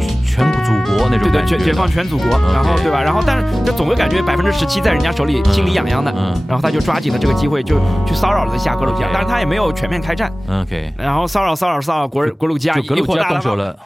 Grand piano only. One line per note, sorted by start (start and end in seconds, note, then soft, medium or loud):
0.39 0.52 F3 medium
0.39 0.52 G#3 medium
0.39 0.52 A#3 medium
0.39 0.53 C#4 medium
2.17 2.30 D#3 medium
2.17 2.30 F#3 medium
2.17 2.31 A#3 medium
2.17 2.31 C#4 medium
3.51 3.64 F#3 medium
3.51 3.65 A#3 medium
3.51 3.65 B3 medium
3.51 3.65 D#4 medium
3.97 4.09 F#3 medium
3.97 4.09 G#3 medium
3.97 4.10 B3 medium
3.97 4.09 D#4 medium
4.86 4.99 F#3 medium
4.86 4.99 A#3 medium
4.86 4.99 C#4 medium
4.86 4.99 D#4 medium
5.77 6.32 A#3 medium
5.77 6.32 B3 medium
5.77 6.32 D#4 soft
5.77 6.33 F#4 medium
6.64 6.77 G#3 soft
6.64 6.78 B3 soft
6.64 6.78 D#4 soft
6.64 6.78 F#4 medium
7.09 7.18 F#2 medium
7.09 7.22 G#3 medium
7.09 7.22 A#3 soft
7.09 7.22 C#4 soft
7.09 7.22 F#4 medium
7.19 7.40 F#2 medium
7.19 7.41 F#3 medium
7.25 7.43 G#3 soft
7.25 7.44 A#3 medium
7.32 7.46 F4 medium
7.63 11.40 F#2 medium
7.63 11.41 F#3 soft
7.69 11.43 G#3 soft
7.69 11.44 A#3 soft
7.69 11.39 G#4 soft
7.75 11.46 F4 medium
7.75 11.43 C#5 soft
7.85 11.47 F5 soft
7.94 11.51 G#5 soft
8.04 11.57 C#6 soft
8.14 11.62 F6 soft
8.27 11.68 G#6 soft